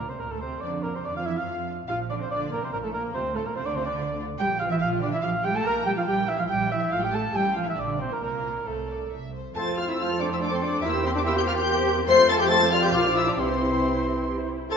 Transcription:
Already playing: D2
0.00 A#4
0.08 C3 C4 C5
0.19 D2 A#2 A#3 D4 A#4
0.30 A2 A3 A4
0.40 C3 C4 D4 C5
0.61 F2 D3 D4 D5
0.83 A#2 A#3 D4 A#4
0.94 C3 C4 C5
1.04 F2 D3 D4 D5
1.15 F3 F4 F5
1.25 E3 D4 E4 E5
1.36 F3 F4 F5
1.47 F2 D4
1.68 D4
1.88 A#1 F3 D4 F4 F5
2.09 D3 D4 D5
2.20 C3 C4 C5
2.30 A#1 D3 D4 D5
2.52 A#2 A#3 D4 A#4
2.62 C3 C4 C5
2.72 A#1 A#2 A#3 D4 A#4
2.83 A2 A3 A4
2.93 A#2 A#3 D4 A#4
3.14 D2 C3 C4 F4 C5
3.35 A2 A3 F4 A4
3.45 A#2 A#3 A#4
3.55 D2 C3 C4 F4 C5
3.66 D3 D4 D5
3.75 C3 C4 F4 C5
3.85 D3 D4 D5
3.98 D2 F4
4.20 F4
4.39 A#1 G3 G4 G5
4.51 F4
4.59 F3 F4 G4 F5
4.70 E3 E4 F4 E5
4.80 A#1 F3 F4 G4 F5
4.91 F4
5.01 D3 D4 G4 D5
5.12 E3 E4 F4 E5
5.21 A#1 F3 F4 G4 F5
5.33 F4
5.43 G3 G4 G5
5.53 A3 F4 A4 A5
5.63 A#1 A#3 G4 A#4 A#5
5.77 E4
5.85 G3 G4 G5
5.96 F3 E4 F4 F5
6.06 A#1 G3 G4 G5
6.19 E4
6.27 E3 E4 G4 E5
6.37 F3 E4 F4 F5
6.48 A#1 G3 G4 G5
6.61 E4
6.69 E3 E4 G4 E5
6.80 E3 E4 E5
6.90 A1 F3 F4 A4 F5
7.00 G3 F4 G4 G5
7.04 G5
7.11 A3 A4 A5
7.23 F4
7.32 A1 G3 G4 A4 G5
7.36 G5
7.46 F4
7.54 F3 F4 A4 F5
7.64 E3 E4 F4 E5
7.69 E5
7.75 A#1 D3 D4 D5
7.89 F4
7.98 C3 C4 D4 C5
8.09 A#2 A#3 F4 A#4
8.19 C2 A#2 A#3 A4 A#4
8.32 F4
8.44 A4
8.55 F4
8.65 C2 A2 A3 A4 C5
8.89 D5
9.12 C2 E5
9.34 C5
9.55 F2 A3 C4 F4 A4 C5 A5 C6 A6
9.67 C4 A4
9.77 A3 F4 C5 F5 F6
9.88 C4 E4 A4 E5 E6
9.98 A3 C4 F4 A4 C5 F5 C6 F6
10.10 C4 A4
10.20 A3 D4 C5 D5 D6
10.30 C4 E4 A4 E5 E6
10.40 A3 D4 A4 C5 D5 D6
10.50 C4 A4 C5 C6
10.54 C4
10.60 A3 D4 C5 D5 D6
10.72 C4 A4
10.81 E2 A#3 E4 G4 A#4 E5 C6 E6
10.85 E4
10.93 C4 C5
11.02 A#3 C4 A#4 C5
11.06 C4 C6
11.13 C4 D4 C5 D5
11.18 D6
11.24 A#3 E4 A#4 E5 C6 E6
11.34 C4 G4 C5 G5
11.38 G6
11.45 A#3 F4 A#4 F5 F6
11.55 C4 G4 C5 G5 G6
11.66 A#3 G4 A#4
11.76 C4 C5
11.87 A#3 A#4
11.97 C4 C5
12.08 F2 A3 F4 A4 C5 C6 C7
12.19 C4 C5
12.28 A3 A4 A5 A6
12.39 C4 G4 C5 G5 G6
12.49 A3 A4 A5 C6 A6
12.61 C4 C5
12.71 G3 A3 F4 A4 F5 F6
12.82 C4 G4 C5 G5 G6
12.92 A#1 F3 F4 A#4 F5 D6 F6
13.05 D4 D5
13.14 E4 F4 A#4 E5 E6
13.25 D4 D5 D6
13.37 C2 E3 C4 E4 G4 C5 C6
13.48 E4 C5
13.60 C4 G4
13.71 E4 C5
13.82 C4 G4
13.93 E4 C5
14.05 C4 G4
14.15 E4 C5
14.26 C4 G4
14.37 E4 C5
14.48 C4 G4
14.59 E4 C5
14.70 F2 F3 C4 F4 A4 A5 C6 A6

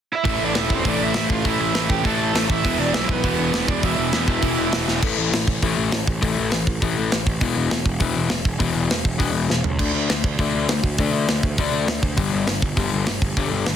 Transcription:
0.13 E4 E5
0.24 A1 A2 E3 A3, kick, open hi-hat
0.41 A1 D4
0.45 D5
0.55 E1 A2 E3 A3 E4, snare, open hi-hat
0.59 E5
0.70 kick
0.74 C4 C5
0.85 A1 A2 E3 A3, kick, open hi-hat
0.89 D4 D5
1.01 A1 E4 E5
1.14 A1 A2 E3 A3, snare
1.30 A1 F4 F5, kick
1.45 A1 A2 E3 A3 E4 E5, kick, open hi-hat
1.60 A1 E4 E5
1.74 A1 A2 E3 A3, snare, open hi-hat
1.90 A1 G4 G5, kick
2.04 A1 A2 E3 A3 A4 A5, kick, open hi-hat
2.34 A1 A2 E3 A3, snare, open hi-hat
2.50 A1 E4 E5, kick
2.64 E1 E2 B2 E3, kick, open hi-hat
2.79 E1 D4 D5
2.93 B1 E2 B2 E3 E4 E5, snare, open hi-hat
3.09 B3 B4, kick
3.24 E1 E2 B2 E3, kick, open hi-hat
3.39 E1
3.53 E1 E2 B2 E3, snare, open hi-hat
3.68 E1 D4 D5, kick
3.83 E1 E2 B2 E3 E4 E5, kick, open hi-hat
3.97 E1
4.13 E1 E2 B2 E3, snare, open hi-hat
4.28 E1, kick
4.42 E1 E2 B2 E3, kick, open hi-hat
4.72 E1 E2 B2 E3, snare, open hi-hat
4.88 E1, snare
5.02 A1 A2 E3 A3, kick, crash
5.18 A1
5.32 A1 A2 E3, snare, open hi-hat
5.47 A1, kick
5.62 A1 A2 E3 A3, kick, open hi-hat
5.77 A1
5.92 A1 A2 E3, snare, open hi-hat
6.07 A1, kick
6.21 A1 A2 E3 A3, kick, open hi-hat
6.38 A1
6.52 A1 A2 E3, snare, open hi-hat
6.67 A1, kick
6.82 A1 A2 E3 A3, kick, open hi-hat
6.99 A1
7.12 A1 A2 E3, snare, open hi-hat
7.27 A1, kick
7.41 E1 E2 B2 E3, kick, open hi-hat
7.56 E1
7.70 E1 E2 B2, snare
7.85 E1, kick
8.00 E1 E2 B2 E3, kick, open hi-hat
8.16 E1
8.29 E1 E2 B2, snare, open hi-hat
8.45 E1, kick
8.59 E1 E2 B2 E3, kick, open hi-hat
8.75 E1
8.90 E1 E2 B2, snare, open hi-hat
9.05 E1, kick
9.18 E1 E2 B2 E3, kick, open hi-hat
9.34 E1
9.48 E1 E2 B2, snare
9.64 C#2, floor tom
9.79 D2 D3 A3 D4, kick, crash
9.93 D2
10.10 D2 D3 A3, snare, open hi-hat
10.24 D2, kick
10.39 D2 D3 A3 D4, kick, open hi-hat
10.54 D2
10.68 D2 D3 A3, snare, open hi-hat
10.83 D2, kick
10.98 D2 D3 A3 D4, kick, open hi-hat
11.13 D2
11.28 D2 D3 A3, snare
11.43 D2, kick
11.58 D2 D3 A3 D4, kick, open hi-hat
11.73 D2
11.87 D2 D3 A3, snare, open hi-hat
12.03 D2, kick
12.17 G1 G2 D3 G3, kick, open hi-hat
12.34 G1
12.47 G1 G2 D3, snare, open hi-hat
12.62 G1, kick
12.77 G1 G2 D3 G3, kick, open hi-hat
12.93 G1
13.07 G1 G2 D3, snare, open hi-hat
13.22 G1, kick
13.37 G1 G2 D3 G3, kick, open hi-hat
13.52 G1
13.66 G1 G2 D3, snare, open hi-hat

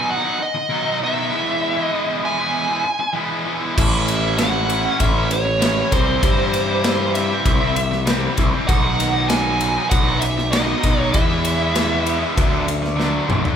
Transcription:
Already playing: D#3 F#3 B3 D#4 G#5
0.11 F#5
0.23 F#3 B3 D#4
0.39 D#5, muted distorted electric guitar stroke
0.55 muted distorted electric guitar stroke
0.69 B2 D#3 F#3 B3 D#4
1.01 D#3 F#3 B3 D#4 E5
1.15 F#3 B3 D#4
1.30 E3 G#3 B3 E4
1.76 G#3 B3 E4
1.86 D#5
1.92 E3 G#3 B3 E4
2.22 E3 G#3 B3 E4 G#5
2.38 G#3 B3 E4
2.68 G#3 B3 E4
2.84 muted distorted electric guitar stroke
2.99 muted distorted electric guitar stroke
3.13 E3 G#3 B3 E4
3.45 E3 G#3 B3 E4
3.60 G#3 B3 E4
3.75 A1 A2 E3 A3 C#4 E4 E5, kick, crash
4.08 ride
4.20 A3 C#4 E4
4.36 A2 E3 A3 C#4 E4 F#5, snare, ride
4.67 E3 A3 C#4 E4, ride
4.82 A3 C#4 E4
5.00 A1 E5, kick, ride
5.12 A3 C#4 E4
5.29 C#5, muted distorted electric guitar stroke, ride
5.45 muted distorted electric guitar stroke
5.59 A2 E3 A3 C#4 E4, snare, ride
5.90 C2 C3 E3 G3 C4 E4 C5, kick, ride
6.05 G3 C4 E4
6.20 G2 C3 E3 G3 C4 E4, kick, ride
6.54 snare, ride
6.66 G3 C4 E4
6.82 C3 E3 G3 C4 E4, snare, ride
7.14 E3 G3 C4 E4 E5, ride
7.30 G3 C4 E4
7.45 C2, kick, ride
7.60 G3 C4 E4
7.75 muted distorted electric guitar stroke, ride
7.91 muted distorted electric guitar stroke, snare
8.05 C3 E3 G3 C4 E4, snare, ride
8.36 C2 E3 G3 C4 E4, kick, ride
8.52 G3 C4 E4
8.67 B1 B2 D#3 F#3 B3 D#4 F#5, kick, ride
9.00 snare, ride
9.14 F#3 B3 D#4
9.29 B2 D#3 F#3 B3 D#4 G#5, snare, ride
9.60 D#3 F#3 B3 D#4, ride
9.75 F#3 B3 D#4
9.90 B1 F#5, kick, ride
10.06 F#3 B3 D#4
10.20 E5, muted distorted electric guitar stroke, ride
10.37 muted distorted electric guitar stroke, snare
10.51 B2 D#3 F#3 B3 D#4 D#5, snare, ride
10.82 B1 D#3 F#3 B3 D#4, kick, ride
10.98 F#3 B3 D#4
11.11 E2 E3 G#3 B3 E4 E5, kick, ride
11.45 ride
11.59 G#3 B3 E4
11.73 E3 G#3 B3 E4, snare, ride
12.04 E3 G#3 B3 E4, ride
12.19 G#3 B3 E4
12.35 D2 D3 F#3 A3 D4, kick, ride
12.50 F#3 A3 D4
12.66 muted distorted electric guitar stroke, ride
12.82 muted distorted electric guitar stroke, snare
12.96 D3 F#3 A3 D4
13.00 snare
13.27 B1 D3 F#3 A3 D4, mid tom
13.42 F#3 A3 D4, floor tom

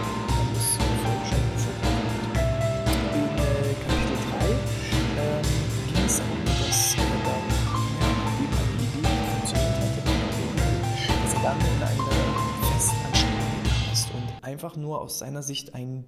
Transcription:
Already playing: A#1 C6
0.01 A#2 F3 G3 A#3 D4 F4 A#4, closed hi-hat
0.27 A#1 A#2 F3 G3 A#3 D4 F4 A#4 A#5, kick, closed hi-hat
0.54 A#1 A#2 F3 G3 A#3 D4 F4 A#4, closed hi-hat
0.79 A#1 A#2 F3 G3 A#3 D4 F4 A#4 A5, kick, snare, closed hi-hat
1.05 A#2 F3 G3 A#3 D4 F4 A#4 G5, closed hi-hat
1.30 A#1 A#2 F3 G3 A#3 D4 F4 A#4, kick, closed hi-hat
1.57 A#2 F3 G3 A#3 D4 F4 A#4, closed hi-hat
1.82 A#1 A#2 F3 G3 A#3 D4 F4 A#4 F5, kick, snare, closed hi-hat
2.08 A#2 F3 G3 A#3 D4 F4 A#4, closed hi-hat
2.34 C2 C3 E3 G3 C4 D4 E4 C5 E5, kick, closed hi-hat
2.59 C3 E3 G3 C4 D4 E4 C5 E5, closed hi-hat
2.85 C2 C3 E3 G3 C4 D4 E4 C5, kick, snare, closed hi-hat
3.04 D5
3.11 C3 E3 G3 C4 D4 E4 C5 E5, closed hi-hat
3.36 C2 C3 E3 G3 C4 D4 E4 C5 D5, kick, closed hi-hat
3.62 C3 E3 G3 C4 D4 E4 C5, closed hi-hat
3.88 C2 C3 E3 G3 C4 D4 E4 C5, kick, snare, closed hi-hat
4.14 C3 E3 G3 C4 D4 E4 C5, snare, closed hi-hat
4.32 C5
4.39 C2 C3 E3 G3 C4 D4 E4 C5 D5, kick, closed hi-hat
4.65 C2 C3 E3 G3 C4 D4 E4 C5, closed hi-hat
4.91 C2 C3 E3 G3 C4 D4 E4 C5, kick, snare, closed hi-hat
5.18 C3 E3 G3 C4 D4 E4 C5, closed hi-hat
5.43 C2 C3 E3 G3 C4 D4 E4 C5, kick, closed hi-hat
5.69 C2 C3 E3 G3 C4 D4 E4 C5, closed hi-hat
5.95 D2 C3 E3 G3 C4 D4 E4 C5, kick, snare, closed hi-hat
6.20 E2 C3 E3 G3 C4 D4 E4 C5, closed hi-hat
6.46 F2 C3 F3 F5, kick, crash
6.72 F2 C3 F3 G5, closed hi-hat
6.98 F2 C3 A3 A5, kick, snare, closed hi-hat
7.23 F2 C3 C4 A5, closed hi-hat
7.48 A1 A2 E3 A3, kick, closed hi-hat
7.67 D6
7.74 A2 E3 C4 C6, closed hi-hat
7.99 A1 A2 E3 A3, kick, snare, closed hi-hat
8.25 A2 E3 C4 A5, closed hi-hat
8.50 G1 G2 D3 G3 A#3, kick, closed hi-hat
8.77 G2 D3 A#3, closed hi-hat
9.03 G1 G2 D3 A#3 G5, kick, snare, closed hi-hat
9.27 G2 D3 D4 G5, closed hi-hat
9.54 C2 C3 E3 G3 E5, kick, closed hi-hat
9.81 C3 E3 E4, closed hi-hat
10.05 E2 C3 E3 G3 C4, kick, snare, closed hi-hat
10.32 C3 E3 E4, closed hi-hat
10.57 F2 C3 F3 F5, kick, closed hi-hat
10.83 F2 C3 F3 G5, closed hi-hat
11.08 F2 C3 A3 A5, kick, snare, closed hi-hat
11.34 F2 C3 C4 A5, closed hi-hat
11.60 A1 A2 E3 A3, kick, closed hi-hat
11.86 A2 E3 C4, closed hi-hat
11.99 C6
12.11 D2 A2 E3 A3, kick, snare, closed hi-hat
12.36 A2 E3 C4 C6, closed hi-hat
12.62 G1 G2 D3 G3 A#3 A#5, kick, closed hi-hat
12.88 G2 D3 A#3 A5, closed hi-hat
13.13 G1 G2 D3 A#3 G5, kick, snare, closed hi-hat
13.39 G2 D3 D4 G5, closed hi-hat
13.65 kick, crash

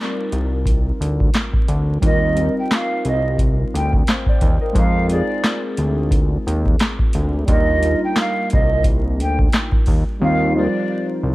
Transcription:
Already playing: G3 C4 D#4 F4 A#4 D5
0.32 C2, closed hi-hat
0.66 kick, closed hi-hat
1.01 D2, closed hi-hat
1.20 kick
1.34 snare, clap, closed hi-hat
1.54 kick
1.68 D2, closed hi-hat
2.00 D#2 G3 C4 D#4, kick, closed hi-hat
2.04 F4 A#4 D#5
2.34 G3 C4 D#4, closed hi-hat
2.39 F4 A#4
2.58 G5
2.71 F5, snare, clap, closed hi-hat
3.05 C2 D#5, closed hi-hat
3.38 kick, closed hi-hat
3.74 D2 G5, closed hi-hat
3.93 kick
4.07 C5 F5, snare, clap, closed hi-hat
4.26 D5 G5, kick
4.41 D#2, kick, closed hi-hat
4.61 A#4 D#5
4.73 F2 G#3 C4 D#4, kick, closed hi-hat
4.77 F4 A#4 F5
5.07 G#3 C4 D#4 D5, closed hi-hat
5.12 F4 G#4
5.44 snare, clap, closed hi-hat
5.77 D2, closed hi-hat
6.11 kick, closed hi-hat
6.47 D#2, closed hi-hat
6.66 kick
6.79 snare, clap, closed hi-hat
6.99 kick
7.13 D2, closed hi-hat
7.45 D#2 G3 D4 D#4, kick, closed hi-hat
7.50 F4 A#4 D#5
7.79 G3 A#3 D#4, closed hi-hat
7.84 F4 A#4
8.04 G5
8.16 F5, snare, clap, closed hi-hat
8.50 C2 D#5, kick, closed hi-hat
8.84 kick, closed hi-hat
9.20 D2 G5, closed hi-hat
9.39 kick
9.53 snare, clap, closed hi-hat
9.72 kick
9.86 D#2, kick, open hi-hat
10.20 D#2 G3 C4 D#4 F5
10.24 F4 A#4
10.52 F3 C4 D#4
10.57 G3 F4 C5 D5
11.23 C2

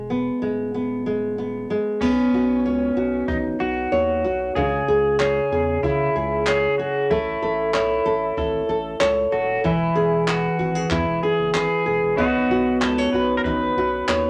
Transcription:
Already playing: E1 G#3
0.10 B3
0.42 D#1 G#3
0.74 B3
1.06 G#3
1.38 B3
1.70 G#3
2.01 B1 B3 C#4, kick, crash
2.33 B1 F#4
2.65 C#2 C#5
2.97 B1 F#4
3.28 A1 D#4, kick
3.60 B1 F#4
3.92 D#2 C#5
4.24 B1 F#4
4.55 C#2 C#3 G#4, kick
4.88 C#2 G#4
5.20 G#4 C#5, clap
5.52 E2 G#4
5.83 C#3 E4, kick
6.16 C#2 G#4
6.47 G#4 C#5, clap
6.78 F#4 G#4
7.10 A1 A3 E4, kick
7.42 A1 A4
7.74 B1 E4 C#5, clap
8.06 A1 A4
8.37 G#1 E4 A4, kick
8.69 A1 A4
9.00 C#2 A4 C#5, clap
9.32 D#1 F#4 A4
9.64 E1 E3 E4, kick
9.95 E1 G#4
10.28 F#4 B4, clap
10.59 G#1 F#4
10.75 G#4
10.91 E2 E4, kick, clap
11.07 E1
11.23 G#4
11.39 F#1
11.54 G#1 G#4 B4, clap
11.86 E1 G#4
12.02 E1
12.16 B1 D#3 B3 C#4 F#4 B4, kick
12.20 D#5
12.50 B1 F#4
12.81 C#2 A4 B4, clap
12.98 C#5
13.13 B1 F#4 B4
13.37 A#4
13.44 A1 D#4 B4, kick
13.77 B1 F#4
14.08 D#2 C#5, clap

